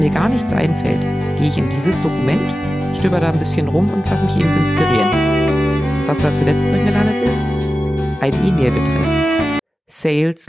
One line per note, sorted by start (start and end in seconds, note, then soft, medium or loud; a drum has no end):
0.00 0.36 G1 medium
0.00 0.13 G2 medium
0.00 0.13 D3 medium
0.00 0.12 G3 medium
0.00 0.16 G3 medium
0.00 0.13 B3 medium
0.00 0.13 D4 medium
0.00 0.14 G4 medium
0.13 0.31 G3 medium
0.13 0.53 A3 medium
0.13 0.32 B3 medium
0.13 0.31 D4 medium
0.13 0.30 G4 medium
0.31 0.67 G3 soft
0.31 0.67 B3 soft
0.31 0.66 D4 soft
0.31 0.65 G4 soft
0.49 0.78 G1 medium
0.49 2.63 G3 medium
0.49 1.59 B3 medium
0.67 0.84 G3 soft
0.67 0.84 B3 soft
0.67 0.85 D4 soft
0.67 0.85 G4 medium
0.84 1.71 G1 medium
0.84 1.20 G2 medium
0.84 1.21 D3 medium
0.84 1.19 G3 medium
0.84 1.20 B3 medium
0.84 1.21 D4 medium
0.84 1.21 G4 medium
1.21 1.88 D3 medium
1.21 1.38 G3 medium
1.21 1.37 B3 medium
1.21 1.37 D4 medium
1.21 1.37 G4 medium
1.38 1.74 G3 soft
1.38 1.74 B3 soft
1.38 1.73 D4 soft
1.38 1.72 G4 medium
1.57 1.85 C#4 medium
1.57 1.92 D4 medium
1.73 1.91 G3 soft
1.73 1.91 B3 soft
1.73 1.91 D4 soft
1.73 1.91 G4 medium
1.85 1.94 E4 medium
1.91 2.50 G1 medium
1.91 2.27 G2 medium
1.91 2.27 D3 medium
1.91 2.26 G3 medium
1.91 2.26 B3 medium
1.91 2.27 D4 medium
1.91 3.35 D4 medium
1.91 2.27 G4 medium
2.27 2.45 G3 medium
2.27 2.44 B3 medium
2.27 2.44 D4 medium
2.27 2.43 G4 medium
2.44 2.81 G3 soft
2.44 2.80 B3 soft
2.44 2.80 D4 soft
2.44 2.79 G4 medium
2.63 2.92 G1 medium
2.63 4.01 G3 medium
2.80 2.98 G3 soft
2.80 2.98 B3 soft
2.80 2.98 D4 soft
2.80 2.99 G4 medium
2.98 3.85 G1 medium
2.98 3.34 G2 medium
2.98 3.34 D3 medium
2.98 3.32 G3 medium
2.98 3.33 B3 medium
2.98 3.33 D4 medium
2.98 3.34 G4 medium
3.33 4.01 D3 medium
3.33 3.52 G3 medium
3.33 3.51 B3 medium
3.33 3.51 D4 medium
3.33 3.50 G4 medium
3.51 3.87 G3 soft
3.51 3.87 B3 soft
3.51 3.86 D4 medium
3.51 3.85 G4 medium
3.70 4.02 D4 medium
3.87 4.05 G3 soft
3.87 4.05 B3 soft
3.87 4.06 D4 soft
3.87 4.05 G4 medium
4.05 4.92 G1 loud
4.05 4.77 G2 medium
4.05 4.77 D3 medium
4.05 4.75 G3 loud
4.05 4.75 B3 medium
4.05 4.77 D4 loud
4.05 4.77 G4 medium
4.05 8.28 B4 medium
4.05 6.17 D6 loud
4.05 shaker medium
4.41 4.78 D4 loud
4.59 shaker soft
4.76 5.11 G3 medium
4.76 5.11 B3 medium
4.76 5.12 D4 medium
4.76 5.13 F#4 loud
4.76 shaker medium
5.12 5.99 D2 loud
5.12 5.84 G2 medium
5.12 5.84 D3 medium
5.12 5.83 G3 medium
5.12 5.83 B3 medium
5.12 6.19 D4 medium
5.12 5.49 E4 loud
5.12 5.81 G4 medium
5.48 5.83 D4 loud
5.48 shaker loud
5.83 6.18 G3 soft
5.83 6.18 B3 medium
5.83 6.21 C#4 loud
5.83 6.19 G4 medium
6.18 7.05 G1 loud
6.18 6.90 G2 medium
6.18 6.90 D3 medium
6.18 6.89 G3 medium
6.18 7.97 B3 loud
6.18 6.90 B3 medium
6.18 6.91 D4 medium
6.18 6.91 G4 loud
6.18 8.30 C#6 loud
6.18 shaker medium
6.72 shaker soft
6.90 7.25 G3 medium
6.90 7.25 B3 medium
6.90 7.25 D4 medium
6.90 7.25 G4 medium
6.90 shaker medium
7.26 8.12 D2 loud
7.26 7.97 G2 medium
7.26 7.97 D3 medium
7.26 7.97 G3 medium
7.26 7.97 B3 medium
7.26 7.97 D4 medium
7.26 7.96 G4 medium
7.61 shaker loud
7.97 8.32 G3 medium
7.97 8.33 B3 medium
7.97 8.32 D4 medium
7.97 8.32 G4 medium
8.32 9.18 D2 loud
8.32 9.39 D3 medium
8.32 9.02 A3 medium
8.32 9.03 F#4 loud
8.32 9.59 A4 medium
8.32 9.04 A4 loud
8.32 9.59 F#5 medium
8.32 9.59 D6 loud
8.32 shaker loud
8.68 9.06 C#4 loud
8.86 shaker soft
9.03 9.38 A3 medium
9.03 9.39 D4 medium
9.03 9.41 E4 loud
9.03 9.37 F#4 medium
9.03 9.37 A4 medium
9.03 shaker loud
9.38 9.59 A1 loud
9.38 9.59 D3 medium
9.38 9.59 A3 medium
9.38 9.59 D4 loud
9.38 9.59 F#4 medium
9.38 9.59 A4 medium